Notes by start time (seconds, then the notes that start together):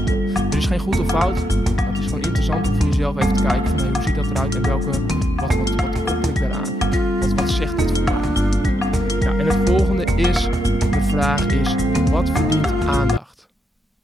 Already playing: G1 G3 C4 F4 A4
0.05 G3 C4 F4, kick, closed hi-hat, shaker
0.09 A4
0.36 G1 D4, low woodblock, shaker
0.52 D2 C4, cajon slap, closed hi-hat, shaker
0.64 kick, closed hi-hat, shaker
0.91 F1 G3 A#3 C4 F4 A4, cajon bass, shaker
1.09 F4, closed hi-hat, low woodblock, shaker
1.21 A#3, kick, snare, closed hi-hat, shaker
1.37 cajon bass, shaker
1.50 G1 F4, shaker
1.66 G1, cajon bass, closed hi-hat, shaker
1.78 G3, kick, closed hi-hat, low woodblock, shaker
1.95 D4, shaker
2.07 A#1, shaker
2.24 A1 F4, cajon slap, closed hi-hat, shaker
2.34 G3 C4 F4 A4, kick, closed hi-hat, shaker
2.53 low woodblock
2.64 A1 D4, shaker
2.80 D#2 C4, cajon slap, closed hi-hat, shaker
2.92 kick, closed hi-hat, shaker
3.19 G1 G3 A3 C4 F4, cajon bass, low woodblock, shaker
3.23 A4
3.37 F4, closed hi-hat, shaker
3.50 A3, kick, snare, closed hi-hat, shaker
3.66 D#2, cajon slap, shaker
3.78 A1 F4, shaker
3.95 closed hi-hat, low woodblock, shaker
4.07 A1 G3, kick, closed hi-hat, shaker
4.24 D4, shaker
4.36 cajon bass, shaker
4.52 F4, closed hi-hat, shaker
4.62 G3 C4 F4 A4, kick, closed hi-hat, low woodblock, shaker
4.82 shaker
4.93 A1 D4, shaker
5.09 D#2 C4, cajon slap, closed hi-hat, shaker
5.21 kick, closed hi-hat, shaker
5.38 low woodblock, shaker
5.48 G1 G3 A3 C4 F4, cajon bass, shaker
5.52 A4
5.67 F4, closed hi-hat, shaker
5.79 A3, kick, snare, closed hi-hat, shaker
5.95 cajon bass, cajon slap, shaker
6.07 D#2 F4, low woodblock, shaker
6.24 cajon bass, closed hi-hat, shaker
6.36 G3, kick, closed hi-hat, shaker
6.51 G3 C4 D4 F4 A4, shaker
6.65 shaker
6.81 G1 F4, cajon slap, closed hi-hat, low woodblock, shaker
6.91 G3 C4 F4 A4 F5, kick, closed hi-hat, shaker
7.22 G1 G3, shaker
7.38 D2 C4 F4, cajon slap, closed hi-hat, low woodblock, shaker
7.50 kick, closed hi-hat, shaker
7.77 F1 G3 A#3 C4 D#4 F4 A4, cajon bass, shaker
7.95 F4, closed hi-hat, shaker
8.07 A#3 D4 D#4, kick, snare, closed hi-hat, low woodblock, shaker
8.23 D2, cajon slap, shaker
8.36 G1 F4, shaker
8.53 closed hi-hat, shaker
8.64 G1 G3 D4, kick, closed hi-hat, shaker
8.69 C4
8.81 D4, low woodblock, shaker
8.93 A#4, cajon bass, shaker
9.10 F4, closed hi-hat, shaker
9.20 G3 C4 F4 A#4, kick, closed hi-hat, shaker
9.50 G1 G3, low woodblock, shaker
9.67 D2 C4, cajon slap, closed hi-hat, shaker
9.79 kick, closed hi-hat, shaker
10.05 F1 G3 A#3 C4 F4, cajon bass, shaker
10.09 A#4
10.24 F4, closed hi-hat, low woodblock, shaker
10.36 A#3, kick, snare, closed hi-hat, shaker
10.53 cajon bass, shaker
10.65 G1 F4, shaker
10.81 G1, cajon bass, closed hi-hat, shaker
10.93 G3, kick, closed hi-hat, low woodblock, shaker
11.10 D4, shaker
11.22 A#1, shaker
11.38 A1 F4, cajon slap, closed hi-hat, shaker
11.48 G3 C4 F4 A4, kick, closed hi-hat, shaker
11.66 low woodblock
11.78 A1 G3, shaker
11.95 D#2 C4, cajon slap, closed hi-hat, shaker
12.07 kick, closed hi-hat, shaker
12.34 G1 G3 A3 C4 D#4 F4 A4, cajon bass, low woodblock, shaker
12.52 F4, closed hi-hat, shaker
12.64 A3 G4, kick, snare, closed hi-hat, shaker
12.69 F4
12.81 D#2, cajon slap, shaker
12.92 A1 F4, shaker
13.10 closed hi-hat, low woodblock, shaker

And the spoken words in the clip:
Er is geen goed of fout. Maar het is gewoon interessant om voor jezelf even te kijken van hoe ziet dat eruit en welke, wat, wat, wat koppel ik daaraan? Wat, wat zegt dit voor mij? Nou, en het volgende is, de vraag is, wat verdient aandacht?